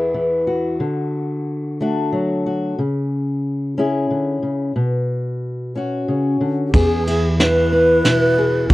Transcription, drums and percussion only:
6.74 kick, ride
7.07 ride
7.40 snare, ride
8.05 snare, ride
8.70 kick, ride

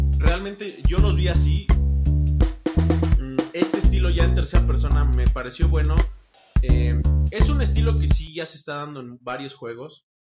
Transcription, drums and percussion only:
0.13 closed hi-hat
0.26 kick, cross-stick, closed hi-hat
0.62 open hi-hat
0.84 kick, closed hi-hat
0.98 kick, closed hi-hat
1.33 closed hi-hat
1.56 closed hi-hat
1.69 kick, cross-stick, closed hi-hat
2.06 closed hi-hat
2.27 closed hi-hat
2.41 kick, snare
2.66 snare
2.78 snare
2.90 snare
3.03 snare
3.12 kick
3.39 snare
3.62 snare
3.74 snare
3.84 kick, closed hi-hat
4.20 closed hi-hat
4.41 closed hi-hat
4.55 kick, cross-stick, closed hi-hat
4.91 closed hi-hat
5.13 closed hi-hat
5.26 kick, closed hi-hat
5.63 closed hi-hat
5.85 closed hi-hat
5.97 kick, cross-stick, closed hi-hat
6.34 open hi-hat
6.56 kick, closed hi-hat
6.69 kick, closed hi-hat
7.05 closed hi-hat
7.27 closed hi-hat
7.40 kick, cross-stick, closed hi-hat
7.76 closed hi-hat
7.97 closed hi-hat
8.11 kick, closed hi-hat

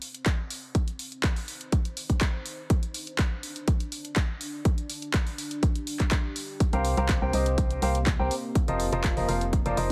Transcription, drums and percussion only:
0.02 open hi-hat
0.14 closed hi-hat
0.26 kick, clap, closed hi-hat
0.50 open hi-hat
0.75 kick, closed hi-hat
0.88 closed hi-hat
0.99 open hi-hat
1.12 closed hi-hat
1.24 kick, clap, closed hi-hat
1.36 open hi-hat
1.48 open hi-hat
1.61 closed hi-hat
1.72 kick, closed hi-hat
1.85 closed hi-hat
1.97 open hi-hat
2.10 kick, closed hi-hat
2.21 kick, clap, closed hi-hat
2.46 open hi-hat
2.70 kick, closed hi-hat
2.83 closed hi-hat
2.94 open hi-hat
3.07 closed hi-hat
3.19 kick, clap, closed hi-hat
3.43 open hi-hat
3.56 closed hi-hat
3.68 kick, closed hi-hat
3.80 closed hi-hat
3.92 open hi-hat
4.05 closed hi-hat
4.16 kick, clap, closed hi-hat
4.41 open hi-hat
4.65 kick, closed hi-hat
4.78 closed hi-hat
4.90 open hi-hat
5.02 closed hi-hat
5.14 kick, clap, closed hi-hat
5.27 open hi-hat
5.38 open hi-hat
5.51 closed hi-hat
5.63 kick, closed hi-hat
5.75 closed hi-hat
5.87 open hi-hat
6.00 kick, clap, closed hi-hat
6.11 kick, clap, closed hi-hat
6.36 open hi-hat
6.60 kick, closed hi-hat
6.73 closed hi-hat
6.85 open hi-hat
6.97 closed hi-hat
7.09 kick, clap, closed hi-hat
7.33 open hi-hat
7.46 closed hi-hat
7.58 kick, closed hi-hat
7.71 closed hi-hat
7.82 open hi-hat
7.95 closed hi-hat
8.07 kick, clap, closed hi-hat
8.31 open hi-hat
8.55 kick, closed hi-hat
8.68 closed hi-hat
8.80 open hi-hat
8.93 closed hi-hat
9.04 kick, clap, closed hi-hat
9.17 open hi-hat
9.29 open hi-hat
9.41 closed hi-hat
9.53 kick, closed hi-hat
9.66 closed hi-hat
9.77 open hi-hat

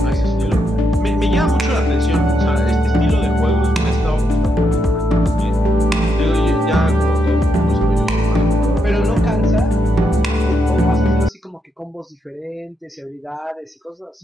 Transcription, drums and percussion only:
0.12 kick, shaker
0.40 shaker
0.52 kick, low conga, shaker
0.67 shaker
0.93 kick, shaker
1.07 shaker
1.21 shaker
1.33 low conga
1.48 shaker
1.60 finger snap, shaker
1.75 shaker
2.02 shaker
2.14 low conga, shaker
2.29 shaker
2.56 shaker
2.69 shaker
2.83 shaker
2.95 low conga
3.09 kick, shaker
3.23 shaker
3.37 shaker
3.64 shaker
3.76 finger snap, low conga, shaker
3.92 shaker
4.19 shaker
4.31 shaker
4.45 kick, shaker
4.57 low conga
4.72 shaker
4.84 kick, shaker
5.00 shaker
5.11 low conga
5.26 kick, shaker
5.39 shaker
5.54 shaker
5.80 shaker
5.92 finger snap, low conga, shaker
6.08 shaker
6.35 shaker
6.47 shaker
6.62 shaker
6.73 low conga
6.88 shaker
7.01 shaker
7.15 shaker
7.42 kick, shaker
7.54 low conga, shaker
7.70 shaker
7.97 shaker
8.08 finger snap, shaker
8.24 shaker
8.35 low conga
8.51 shaker
8.63 shaker
8.77 kick, shaker
9.05 shaker
9.17 kick, low conga, shaker
9.32 shaker
9.58 kick, shaker
9.71 shaker
9.86 shaker
9.98 low conga
10.13 shaker
10.25 finger snap, shaker
10.40 shaker
10.67 shaker
10.79 low conga, shaker
10.94 shaker
11.21 shaker

